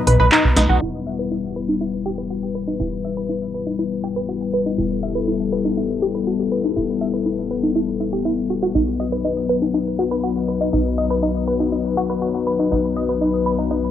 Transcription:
Already playing: synth drone E2 B2, analog synth pad F#3 B3 D#4 B4
0.07 analog synth bass B1, synth arpeggio sound B4, open hi-hat, mid tom
0.20 analog synth bass B1, synth arpeggio sound B4
0.32 synth arpeggio sound D#4, clap
0.44 analog synth bass C2
0.57 analog synth bass C2, synth arpeggio sound D#4, snare, open hi-hat
0.69 analog synth bass C2, synth arpeggio sound F#4
0.81 analog synth bass E1, analog synth pad G3 B3 E4 B4, synth arpeggio sound E4
1.06 synth arpeggio sound E5
1.19 synth arpeggio sound B4
1.31 synth arpeggio sound E4
1.56 synth arpeggio sound B4
1.68 synth arpeggio sound D#4
1.81 synth arpeggio sound E4
2.05 synth arpeggio sound G4
2.18 synth arpeggio sound B4
2.30 synth arpeggio sound F#4
2.55 synth arpeggio sound B4
2.67 synth arpeggio sound D#4
2.80 analog synth bass E1, synth arpeggio sound E4
3.05 synth arpeggio sound E5
3.17 synth arpeggio sound B4
3.29 synth arpeggio sound E4
3.54 synth arpeggio sound B4
3.67 synth arpeggio sound D#4
3.79 synth arpeggio sound E4
4.04 synth arpeggio sound G4
4.16 synth arpeggio sound B4
4.29 synth arpeggio sound F#4
4.53 synth arpeggio sound B4
4.66 synth arpeggio sound D#4
4.78 analog synth bass E1, synth arpeggio sound E4, analog synth pad A4
5.03 synth arpeggio sound E5
5.15 synth arpeggio sound B4
5.28 synth arpeggio sound E4
5.53 synth arpeggio sound B4
5.65 synth arpeggio sound D#4
5.77 synth arpeggio sound E4
6.02 synth arpeggio sound G4
6.15 synth arpeggio sound B4
6.27 synth arpeggio sound F#4
6.52 synth arpeggio sound B4
6.64 synth arpeggio sound D#4
6.76 analog synth bass E1, synth arpeggio sound E4
7.01 synth arpeggio sound E5
7.14 synth arpeggio sound B4
7.26 synth arpeggio sound E4
7.51 synth arpeggio sound B4
7.63 synth arpeggio sound D#4
7.76 synth arpeggio sound E4
8.00 synth arpeggio sound E4
8.13 synth arpeggio sound G4
8.25 synth arpeggio sound E4
8.50 synth arpeggio sound F#4
8.63 synth arpeggio sound F#4
8.75 analog synth bass B1, analog synth pad F#3 D#4 B4, synth arpeggio sound D#4
9.00 synth arpeggio sound D#5
9.12 synth arpeggio sound B4
9.24 synth arpeggio sound D#4
9.49 synth arpeggio sound B4
9.62 synth arpeggio sound D#4
9.74 synth arpeggio sound D#4
9.99 synth arpeggio sound F#4
10.11 synth arpeggio sound B4
10.24 synth arpeggio sound F#4
10.48 synth arpeggio sound B4
10.61 synth arpeggio sound D#4
10.73 analog synth bass B1, synth arpeggio sound D#4
10.98 synth arpeggio sound D#5
11.10 synth arpeggio sound B4
11.23 synth arpeggio sound D#4
11.47 synth arpeggio sound B4
11.60 synth arpeggio sound D#4
11.72 synth arpeggio sound D#4
11.97 synth arpeggio sound F#4
12.10 synth arpeggio sound B4
12.22 synth arpeggio sound F#4
12.47 synth arpeggio sound B4
12.59 synth arpeggio sound D#4
12.72 analog synth bass B1, synth arpeggio sound D#4
12.96 synth arpeggio sound D#5
13.09 synth arpeggio sound B4
13.21 synth arpeggio sound D#4
13.46 synth arpeggio sound B4
13.59 synth arpeggio sound D#4
13.71 synth arpeggio sound D#4

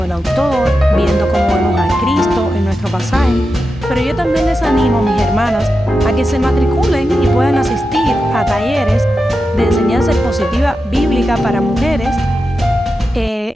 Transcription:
Already playing: upright bass D#2
0.24 upright bass C2, grand piano D#5, kick, snare, hi-hat pedal
0.51 grand piano C5, snare
0.65 upright bass C#2, grand piano C#5, brush sweep, kick, snare
0.81 grand piano D#5
0.93 grand piano D#3 F#3 C#4 F4 C#5
1.06 upright bass D#2, grand piano C5, kick, snare, hi-hat pedal
1.34 grand piano F5, snare
1.48 upright bass F2, grand piano F3 A3 D#4 F#4 F#5, brush sweep, kick, snare
1.77 grand piano A5
1.89 upright bass F#2, grand piano C6, kick, snare, hi-hat pedal
2.16 grand piano F3 A3 D#4 F4 A5, snare
2.30 upright bass F2, brush sweep, kick, snare
2.71 upright bass A2, hi-hat pedal
2.86 snare
3.00 snare
3.13 upright bass D2, grand piano F3 A#3 D4 A4, brush sweep, kick, snare, crash
3.54 upright bass C2, kick, snare, hi-hat pedal
3.81 grand piano A#4, snare
3.95 upright bass A#1, brush sweep, kick, snare
4.00 grand piano A4
4.09 upright bass A1
4.23 upright bass F1, grand piano C5
4.36 upright bass A1, kick, snare, hi-hat pedal
4.40 grand piano F5
4.63 grand piano F#3 C4 D#4 G#4 A5, snare
4.77 upright bass G#1, grand piano A#5, brush sweep, kick, snare
5.07 grand piano G#5
5.18 upright bass F#1, kick, snare, hi-hat pedal
5.22 grand piano F5
5.45 grand piano E5, snare
5.58 upright bass G#1, grand piano D5, brush sweep, kick, snare
5.62 grand piano D#5
5.86 grand piano F#3 C4 D#4 G#4
6.00 upright bass D#2, kick, snare, hi-hat pedal
6.28 snare
6.42 upright bass C#2, grand piano F3 C4 C#4 G#4, brush sweep, kick, snare
6.82 upright bass F2, kick, snare, hi-hat pedal
7.09 grand piano F3 C4 C#4 G#4, snare
7.24 upright bass G#2, grand piano F5, brush sweep, kick, snare
7.53 grand piano G5
7.65 upright bass A#2, grand piano G#5, kick, snare, hi-hat pedal
7.92 grand piano A5, snare
8.06 upright bass A2, grand piano D#3 A3 C4 G4 G5, brush sweep, kick, snare
8.35 grand piano F5
8.46 upright bass G2, kick, snare, hi-hat pedal
8.51 grand piano D#5
8.74 grand piano D5, snare
8.88 upright bass G#2, brush sweep, kick, snare
8.92 grand piano C5
9.17 grand piano D5
9.29 upright bass F2, grand piano A#4, kick, snare, hi-hat pedal
9.56 grand piano F3 A#3 D4 G4 G#4, kick
9.70 upright bass G2, grand piano A4, brush sweep, snare
9.97 grand piano A#4, kick
10.11 upright bass D#2, kick, snare, hi-hat pedal
10.15 grand piano C5
10.38 grand piano C#5, snare
10.53 upright bass D2, grand piano D5, brush sweep, kick, snare
10.94 upright bass A#1, grand piano F3 A#3 D4 G4, kick, snare, hi-hat pedal
11.22 snare
11.35 upright bass C2, grand piano D#3 A#3 C4 G4, brush sweep, kick, snare
11.76 upright bass G1, kick, snare, hi-hat pedal
12.04 grand piano G5, snare
12.18 upright bass F1, brush sweep, kick, snare
12.58 upright bass A1, grand piano F5, kick, snare, hi-hat pedal
12.72 upright bass F1
12.86 upright bass D#1, snare
12.99 upright bass A#1, brush sweep, kick, snare

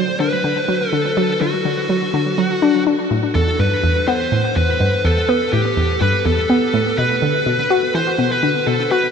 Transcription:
Already playing: lead electric guitar C5
0.20 synth arpeggio sound D3, lead electric guitar B4
0.44 synth arpeggio sound D3
0.69 synth arpeggio sound F#3
0.90 synth arpeggio sound D3, lead electric guitar A4
1.17 synth arpeggio sound F#3, lead electric guitar A4
1.41 synth arpeggio sound D3, lead electric guitar F#4
1.65 synth arpeggio sound D3
1.89 synth arpeggio sound F#3
2.14 synth arpeggio sound D3
2.38 synth arpeggio sound F#3
2.62 synth arpeggio sound D4
2.87 synth arpeggio sound D4
3.11 synth arpeggio sound A2
3.35 synth arpeggio sound E2, lead electric guitar A4
3.59 synth arpeggio sound G2, lead electric guitar B4
3.84 synth arpeggio sound E2
4.08 synth arpeggio sound B3, lead electric guitar C5
4.32 synth arpeggio sound A2
4.56 synth arpeggio sound E2, lead electric guitar B4
4.80 synth arpeggio sound G2
5.05 synth arpeggio sound E2, lead electric guitar A4
5.29 synth arpeggio sound B3
5.53 synth arpeggio sound A2, lead electric guitar G4
5.77 synth arpeggio sound E2
6.01 synth arpeggio sound G2, lead electric guitar B4
6.25 synth arpeggio sound E2, lead electric guitar A4
6.50 synth arpeggio sound B3
6.74 synth arpeggio sound A2
6.98 synth arpeggio sound B2, lead electric guitar B4
7.22 synth arpeggio sound D3
7.46 synth arpeggio sound B2
7.70 synth arpeggio sound F#4
7.95 synth arpeggio sound E3, lead electric guitar C5
8.19 synth arpeggio sound B2
8.32 lead electric guitar B4
8.43 synth arpeggio sound D3
8.67 synth arpeggio sound B2, lead electric guitar A4
8.91 synth arpeggio sound F#4, lead electric guitar B4

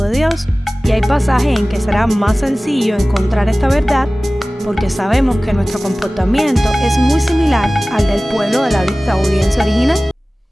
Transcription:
0.13 upright bass F#1, cabasa
0.31 finger snap, cabasa
0.48 kick
0.67 cabasa, low woodblock
0.84 upright bass B1, nylon-string guitar B2 G#4, kick, cabasa
1.02 nylon-string guitar A3, cabasa, low woodblock
1.20 nylon-string guitar F#3
1.38 nylon-string guitar G#4, cabasa
1.55 nylon-string guitar B2, finger snap, cabasa
1.73 nylon-string guitar A3, cabasa
1.91 upright bass F#1, nylon-string guitar F#3, low woodblock
2.09 nylon-string guitar G#4, cabasa
2.26 upright bass D#2, nylon-string guitar B2 G#4, kick, cabasa
2.45 nylon-string guitar A3, cabasa
2.62 nylon-string guitar F#3
2.80 nylon-string guitar G#4, cabasa
2.98 upright bass B1, nylon-string guitar B2, cabasa
3.16 nylon-string guitar A3, finger snap, cabasa
3.34 nylon-string guitar F#3
3.52 nylon-string guitar G#4, cabasa
3.70 nylon-string guitar B2 G#4, kick, cabasa
3.88 nylon-string guitar A3, cabasa, low woodblock
4.05 nylon-string guitar F#3
4.23 nylon-string guitar G#4, cabasa
4.41 nylon-string guitar B2, finger snap, cabasa
4.59 nylon-string guitar A3, cabasa
4.77 upright bass F#1, nylon-string guitar F#3, kick, low woodblock
4.95 nylon-string guitar G#4, cabasa
5.12 nylon-string guitar B2 G#4, kick, cabasa
5.30 upright bass F#1, nylon-string guitar A3, cabasa
5.48 upright bass F#1, nylon-string guitar F#3
5.66 nylon-string guitar G#4, cabasa
5.71 cabasa
5.76 cabasa
5.80 nylon-string guitar B2, cabasa
5.85 cabasa
5.90 cabasa
5.94 cabasa
5.98 nylon-string guitar A3, finger snap, cabasa
6.03 cabasa
6.20 nylon-string guitar F#3, kick
6.37 nylon-string guitar G#4, cabasa, low woodblock
6.47 cabasa
6.55 upright bass C#2, nylon-string guitar C#3 G#4, violin G#5, kick, open hi-hat, cabasa
6.66 cabasa
6.73 nylon-string guitar B3, cabasa, low woodblock
6.92 nylon-string guitar E3
7.09 nylon-string guitar G#4, open hi-hat, cabasa
7.27 nylon-string guitar C#3, violin G#5, finger snap, open hi-hat, cabasa
7.45 nylon-string guitar B3, cabasa
7.63 upright bass G#1, nylon-string guitar E3, low woodblock
7.76 low woodblock
7.81 nylon-string guitar G#4, open hi-hat, cabasa
7.87 low woodblock
7.98 upright bass E2, nylon-string guitar C#3 G#4, violin E5, kick, open hi-hat, cabasa
8.16 nylon-string guitar B3, cabasa
8.34 nylon-string guitar E3
8.52 nylon-string guitar G#4, open hi-hat, cabasa
8.70 upright bass C#2, nylon-string guitar C#3, violin D#5, open hi-hat
8.87 nylon-string guitar B3, finger snap, cabasa
9.05 nylon-string guitar E3
9.23 nylon-string guitar G#4, open hi-hat, cabasa
9.41 nylon-string guitar C#3 G#4, violin E5, kick, open hi-hat, cabasa
9.59 nylon-string guitar B3, cabasa, low woodblock
9.77 nylon-string guitar E3
9.95 nylon-string guitar G#4, open hi-hat, cabasa

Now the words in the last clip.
de Dios y hay pasajes en que será más sencillo encontrar esta verdad porque sabemos que nuestro comportamiento es muy similar al del pueblo de la audiencia original.